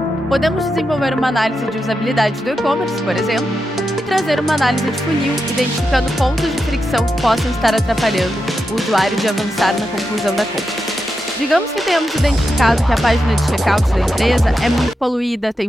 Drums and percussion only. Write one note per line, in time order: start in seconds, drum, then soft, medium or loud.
0.18 closed hi-hat medium
0.58 closed hi-hat medium
0.68 closed hi-hat soft
0.78 cross-stick medium
0.78 closed hi-hat soft
0.98 closed hi-hat medium
1.18 cross-stick medium
1.28 closed hi-hat medium
1.38 closed hi-hat medium
1.58 closed hi-hat soft
1.68 cross-stick medium
1.78 closed hi-hat medium
2.18 closed hi-hat medium
2.28 closed hi-hat medium
2.38 closed hi-hat soft
2.58 closed hi-hat medium
2.88 closed hi-hat medium
2.98 closed hi-hat medium
3.18 closed hi-hat soft
3.38 closed hi-hat medium
3.78 closed hi-hat medium
3.88 closed hi-hat soft
3.98 cross-stick medium
3.98 closed hi-hat medium
4.18 closed hi-hat medium
4.38 cross-stick medium
4.48 closed hi-hat medium
4.58 closed hi-hat medium
4.78 closed hi-hat medium
4.88 cross-stick medium
4.98 closed hi-hat medium
5.38 closed hi-hat medium
5.48 closed hi-hat medium
5.58 closed hi-hat medium
5.78 kick medium
5.78 snare soft
5.78 closed hi-hat medium
6.08 snare soft
6.08 closed hi-hat medium
6.18 kick medium
6.18 closed hi-hat medium
6.38 snare soft
6.38 closed hi-hat medium
6.58 kick loud
6.58 cross-stick soft
6.58 snare medium
6.58 closed hi-hat medium
6.98 kick loud
6.98 closed hi-hat medium
7.08 closed hi-hat medium
7.18 snare medium
7.18 closed hi-hat medium
7.38 kick medium
7.38 snare medium
7.38 closed hi-hat medium
7.68 closed hi-hat medium
7.78 kick loud
7.78 closed hi-hat medium
7.98 snare medium
7.98 closed hi-hat medium
8.18 kick loud
8.18 snare medium
8.18 closed hi-hat medium
8.48 cross-stick medium
8.48 snare medium
8.58 kick loud
8.58 closed hi-hat medium
8.68 closed hi-hat soft
8.78 snare medium
8.78 closed hi-hat medium
8.88 cross-stick medium
8.98 kick loud
8.98 snare medium
8.98 closed hi-hat medium
9.18 snare medium
9.28 closed hi-hat medium
9.38 kick loud
9.38 snare medium
9.38 closed hi-hat medium
9.58 snare medium
9.58 closed hi-hat medium
9.78 kick loud
9.78 snare medium
9.78 closed hi-hat medium
9.98 snare medium
10.18 kick medium
10.18 snare medium
10.18 closed hi-hat medium
10.28 closed hi-hat medium
10.38 snare medium
10.38 closed hi-hat medium
10.58 kick loud
10.58 snare medium
10.58 closed hi-hat medium
10.68 snare medium
10.78 snare medium
10.88 snare medium
10.88 closed hi-hat medium
10.98 kick loud
10.98 snare medium
10.98 closed hi-hat medium
11.08 snare medium
11.18 snare loud
11.18 closed hi-hat soft
11.28 snare medium
11.78 snare medium
11.88 snare medium
12.08 snare medium
12.18 kick loud
12.18 closed hi-hat medium
12.18 crash loud
12.48 closed hi-hat medium
12.58 closed hi-hat medium
12.78 kick medium
12.78 closed hi-hat medium
12.98 cross-stick medium
12.98 snare loud
12.98 clap loud
12.98 closed hi-hat medium
13.38 closed hi-hat medium
13.48 closed hi-hat medium
13.58 open hi-hat medium
13.78 kick loud
13.78 closed hi-hat medium
14.08 closed hi-hat medium
14.18 closed hi-hat medium
14.38 kick medium
14.38 closed hi-hat medium
14.58 snare loud
14.58 clap medium
14.58 closed hi-hat medium
14.78 snare medium
14.88 cross-stick medium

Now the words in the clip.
Podemos desenvolver uma análise de usabilidade do e-commerce, por exemplo, e trazer uma análise de funil, identificando pontos de fricção que possam estar atrapalhando o usuário de avançar na conclusão da compra. Digamos que tenhamos identificado que a página de checkout da empresa é muito poluída, tem